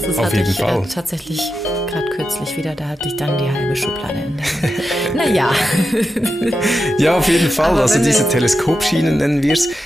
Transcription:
X:1
M:3/4
L:1/16
Q:1/4=111
K:Db
V:1 name="Flute"
z12 | [K:Blyd] z12 | z12 | z4 z f z6 |
z4 z f z6 | z4 z f z6 |]
V:2 name="Clean electric guitar"
d z A z f z4 z f z | [K:Blyd] d z G z f z c z3 f z | d z G z f z c z3 f z | c z G z e z B z3 e z |
c z G z e z B z3 e z | d z G z f z c z3 f z |]
V:3 name="Vibraphone"
z4 z C z3 E z A | [K:Blyd] G z F z3 C z3 E z | G z F z3 C z3 E z | G z F z3 C z3 E z |
G z F z3 C z3 E z | G z F z3 C z3 E z |]
V:4 name="Grand piano" clef=bass
E, z8 z3 | [K:Blyd] E, z3 G, z6 z | E, z3 G, z6 z | E, z3 G, z6 z |
E, z3 G, z6 z | E, z3 G, z6 z |]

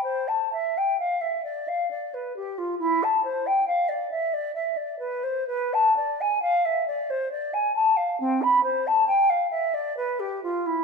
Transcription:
X:1
M:3/4
L:1/16
Q:1/4=67
K:C
V:1 name="Flute"
c a e g f e d f d B G F | E a c g f d e d e d B c | B a d ^g f e d c d g a f | C b c a g f e d B G F E |]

